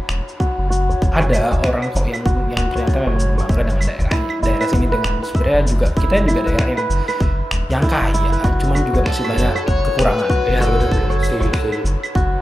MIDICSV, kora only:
0, 0, Header, 1, 2, 480
1, 0, Start_track
1, 0, Key_signature, 3, "minor"
1, 0, Tempo, 618557
1, 792, Time_signature, 4, 2, 24, 8
1, 9628, End_track
2, 0, Start_track
2, 0, Title_t, "Kora"
2, 0, Program_c, 0, 46
2, 0, Note_on_c, 0, 66, 93
2, 0, Note_on_c, 0, 73, 74
2, 0, Note_on_c, 0, 78, 77
2, 242, Note_off_c, 0, 66, 0
2, 310, Note_on_c, 0, 66, 91
2, 543, Note_off_c, 0, 66, 0
2, 546, Note_on_c, 0, 66, 91
2, 575, Note_off_c, 0, 78, 0
2, 619, Note_off_c, 0, 73, 0
2, 694, Note_on_c, 0, 73, 69
2, 791, Note_on_c, 0, 81, 76
2, 930, Note_off_c, 0, 73, 0
2, 933, Note_on_c, 0, 73, 93
2, 1173, Note_off_c, 0, 73, 0
2, 1176, Note_on_c, 0, 73, 75
2, 1273, Note_on_c, 0, 78, 74
2, 1465, Note_off_c, 0, 81, 0
2, 1681, Note_off_c, 0, 66, 0
2, 1751, Note_on_c, 0, 66, 91
2, 1991, Note_off_c, 0, 66, 0
2, 1994, Note_on_c, 0, 66, 90
2, 2022, Note_off_c, 0, 78, 0
2, 2066, Note_off_c, 0, 73, 0
2, 2138, Note_on_c, 0, 73, 69
2, 2238, Note_on_c, 0, 81, 84
2, 2380, Note_off_c, 0, 73, 0
2, 2383, Note_on_c, 0, 73, 93
2, 2619, Note_off_c, 0, 73, 0
2, 2622, Note_on_c, 0, 73, 72
2, 2716, Note_on_c, 0, 76, 77
2, 2912, Note_off_c, 0, 81, 0
2, 3129, Note_off_c, 0, 66, 0
2, 3197, Note_on_c, 0, 64, 91
2, 3432, Note_off_c, 0, 64, 0
2, 3435, Note_on_c, 0, 64, 94
2, 3512, Note_off_c, 0, 73, 0
2, 3518, Note_off_c, 0, 76, 0
2, 3575, Note_on_c, 0, 71, 72
2, 3673, Note_on_c, 0, 78, 79
2, 3813, Note_off_c, 0, 71, 0
2, 3817, Note_on_c, 0, 71, 103
2, 4053, Note_off_c, 0, 71, 0
2, 4056, Note_on_c, 0, 71, 71
2, 4153, Note_on_c, 0, 76, 81
2, 4421, Note_off_c, 0, 78, 0
2, 4630, Note_off_c, 0, 64, 0
2, 4633, Note_on_c, 0, 64, 95
2, 4871, Note_off_c, 0, 64, 0
2, 4874, Note_on_c, 0, 64, 94
2, 4955, Note_off_c, 0, 76, 0
2, 5010, Note_off_c, 0, 71, 0
2, 5016, Note_on_c, 0, 71, 73
2, 5115, Note_on_c, 0, 78, 69
2, 5255, Note_off_c, 0, 71, 0
2, 5258, Note_on_c, 0, 71, 96
2, 5495, Note_off_c, 0, 71, 0
2, 5498, Note_on_c, 0, 71, 74
2, 5598, Note_on_c, 0, 76, 76
2, 5864, Note_off_c, 0, 78, 0
2, 6071, Note_off_c, 0, 64, 0
2, 6074, Note_on_c, 0, 64, 100
2, 6314, Note_off_c, 0, 64, 0
2, 6317, Note_on_c, 0, 64, 96
2, 6400, Note_off_c, 0, 76, 0
2, 6452, Note_off_c, 0, 71, 0
2, 6458, Note_on_c, 0, 71, 68
2, 6551, Note_on_c, 0, 66, 96
2, 6788, Note_off_c, 0, 66, 0
2, 6791, Note_on_c, 0, 66, 94
2, 6935, Note_on_c, 0, 73, 70
2, 7031, Note_on_c, 0, 81, 74
2, 7170, Note_off_c, 0, 73, 0
2, 7173, Note_on_c, 0, 73, 105
2, 7408, Note_off_c, 0, 73, 0
2, 7412, Note_off_c, 0, 71, 0
2, 7412, Note_on_c, 0, 73, 69
2, 7513, Note_on_c, 0, 78, 79
2, 7533, Note_off_c, 0, 64, 0
2, 7706, Note_off_c, 0, 81, 0
2, 7926, Note_off_c, 0, 66, 0
2, 7992, Note_on_c, 0, 66, 96
2, 8229, Note_off_c, 0, 66, 0
2, 8232, Note_on_c, 0, 66, 96
2, 8261, Note_off_c, 0, 78, 0
2, 8302, Note_off_c, 0, 73, 0
2, 8372, Note_on_c, 0, 73, 70
2, 8470, Note_on_c, 0, 81, 84
2, 8609, Note_off_c, 0, 73, 0
2, 8612, Note_on_c, 0, 73, 101
2, 8847, Note_off_c, 0, 73, 0
2, 8850, Note_on_c, 0, 73, 76
2, 8947, Note_on_c, 0, 78, 77
2, 9144, Note_off_c, 0, 81, 0
2, 9367, Note_off_c, 0, 66, 0
2, 9431, Note_on_c, 0, 66, 95
2, 9628, Note_off_c, 0, 66, 0
2, 9628, Note_off_c, 0, 73, 0
2, 9628, Note_off_c, 0, 78, 0
2, 9628, End_track
0, 0, End_of_file